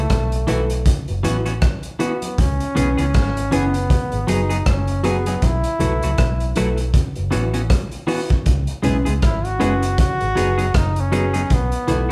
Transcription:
Already playing: trombone A3
0.10 fingered electric bass B1, kick, cross-stick, closed hi-hat
0.32 closed hi-hat
0.47 fingered electric bass B1, clean electric guitar E3 A3 E4 F#4, reed electric piano E4 A4 B4, closed hi-hat
0.70 closed hi-hat
0.86 kick, closed hi-hat, low conga
1.08 fingered electric bass F#1, reed electric piano F#4 B4, closed hi-hat
1.23 fingered electric bass A1, clean electric guitar E3 B3 C#4 F#4, reed electric piano E4 F#4 B4, closed hi-hat, high conga
1.46 clean electric guitar E3 B3 C#4 F#4, closed hi-hat
1.62 kick, cross-stick, closed hi-hat
1.83 closed hi-hat
1.99 clean electric guitar E3 B3 C#4 F#4, trombone B3, reed electric piano E4 F#4 B4, closed hi-hat
2.22 closed hi-hat, high conga
2.38 fingered electric bass C#2, trombone C#4, kick, closed hi-hat, low conga
2.60 closed hi-hat
2.75 fingered electric bass B1, clean electric guitar E3 B3 C#4 G#4, reed electric piano C#4 E4 B4, closed hi-hat, low conga
2.98 fingered electric bass C#2, clean electric guitar E3 B3 C#4 G#4, trombone C#4, closed hi-hat
3.14 fingered electric bass G#1, kick, cross-stick, closed hi-hat
3.37 closed hi-hat
3.51 fingered electric bass F#1, clean electric guitar E3 B3 C#4 G#4, trombone B3, reed electric piano C#4 E4 B4, closed hi-hat
3.74 closed hi-hat
3.90 kick, closed hi-hat, low conga
4.12 fingered electric bass G#1, reed electric piano G#4 B4, closed hi-hat
4.27 fingered electric bass F#1, clean electric guitar F#3 B3 D#4 G#4, trombone D#4, reed electric piano F#4 G#4 B4, closed hi-hat, high conga
4.49 clean electric guitar F#3 B3 D#4 G#4, closed hi-hat
4.66 fingered electric bass F#1, trombone C#4, kick, cross-stick, closed hi-hat
4.87 closed hi-hat
5.04 clean electric guitar F#3 B3 D#4 G#4, reed electric piano F#4 G#4 B4, closed hi-hat
5.08 trombone B3
5.26 clean electric guitar F#3 B3 D#4 G#4, closed hi-hat, high conga
5.42 fingered electric bass B1, trombone E4, kick, closed hi-hat, low conga
5.64 closed hi-hat
5.79 fingered electric bass B1, clean electric guitar F#3 A3 E4 F#4, reed electric piano E4 A4 B4, closed hi-hat, low conga
6.03 fingered electric bass C#2, clean electric guitar F#3 A3 E4 F#4, closed hi-hat
6.18 fingered electric bass B1, kick, cross-stick, closed hi-hat
6.40 closed hi-hat
6.56 fingered electric bass B1, clean electric guitar F#3 A3 E4 F#4, reed electric piano E4 A4 B4, closed hi-hat
6.77 closed hi-hat
6.94 kick, closed hi-hat, low conga
7.16 fingered electric bass F#1, reed electric piano F#4 B4, closed hi-hat
7.31 fingered electric bass A1, clean electric guitar E3 B3 C#4 F#4, reed electric piano E4 F#4 B4, closed hi-hat, high conga
7.54 clean electric guitar E3 B3 C#4 F#4, closed hi-hat
7.70 kick, cross-stick, closed hi-hat
7.92 closed hi-hat
8.07 clean electric guitar E3 B3 C#4 F#4, reed electric piano E4 F#4 B4, open hi-hat
8.30 kick, closed hi-hat, high conga
8.46 fingered electric bass C#2, kick, closed hi-hat, low conga
8.67 closed hi-hat
8.83 clean electric guitar G#3 B3 E4 G#4, reed electric piano C#4 E4 B4, closed hi-hat, low conga
8.87 fingered electric bass B1
9.05 fingered electric bass C#2, clean electric guitar G#3 B3 E4 G#4, closed hi-hat
9.22 fingered electric bass G#1, trombone E4, kick, cross-stick, closed hi-hat
9.45 trombone F#4, closed hi-hat
9.59 fingered electric bass F#1, clean electric guitar G#3 B3 E4 G#4, reed electric piano C#4 E4 B4, closed hi-hat
9.83 closed hi-hat
9.98 trombone F#4, kick, closed hi-hat, low conga
10.21 fingered electric bass G#1, reed electric piano G#4 B4, closed hi-hat
10.35 fingered electric bass F#1, clean electric guitar F#3 B3 D#4 G#4, reed electric piano F#4 G#4 B4, closed hi-hat, high conga
10.58 clean electric guitar F#3 B3 D#4 G#4, closed hi-hat
10.74 fingered electric bass F#1, trombone D#4, kick, cross-stick, closed hi-hat
10.96 trombone C#4, closed hi-hat
11.12 clean electric guitar F#3 B3 D#4 G#4, reed electric piano F#4 G#4 B4, closed hi-hat
11.34 clean electric guitar F#3 B3 D#4 G#4, closed hi-hat, high conga
11.50 fingered electric bass B1, trombone B3, kick, closed hi-hat, low conga
11.72 closed hi-hat
11.88 fingered electric bass B1, clean electric guitar E3 A3 E4 F#4, reed electric piano E4 A4 B4, closed hi-hat, low conga

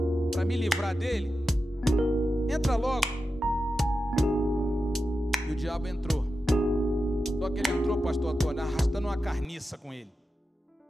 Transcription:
Already playing: analog synth bass D#2, tine electric piano C#4 F4 F#4 A#4
0.33 analog synth bass F2, closed hi-hat
0.71 finger snap, closed hi-hat
1.12 analog synth bass C#2
1.49 analog synth bass F#1, kick, closed hi-hat
1.83 tine electric piano B3 D#4, kick, closed hi-hat
1.88 analog synth bass G#1, tine electric piano F#4
1.93 tine electric piano G#4
1.99 tine electric piano A#4
2.64 analog synth bass F#1, kick, closed hi-hat
3.02 finger snap, closed hi-hat
3.42 analog synth bass F1, tine electric piano A#5
3.79 analog synth bass F#1, tine electric piano G#5, kick, closed hi-hat
4.13 tine electric piano B3 D#4
4.18 analog synth bass G#1, tine electric piano F#4, kick, closed hi-hat
4.23 tine electric piano G#4
4.95 analog synth bass A#1, closed hi-hat
5.33 finger snap, closed hi-hat
5.74 analog synth bass F#1
6.10 analog synth bass F#1, kick, closed hi-hat
6.48 analog synth bass G#1, tine electric piano B3 D#4 F#4, kick, closed hi-hat
6.52 tine electric piano G#4
7.26 analog synth bass F#1, closed hi-hat
7.60 tine electric piano C4 C#4
7.64 analog synth bass A#1, tine electric piano F4, finger snap, closed hi-hat
7.70 tine electric piano G#4
8.04 analog synth bass C2
8.40 analog synth bass G#1, kick, closed hi-hat
8.79 analog synth bass A#1, kick, closed hi-hat

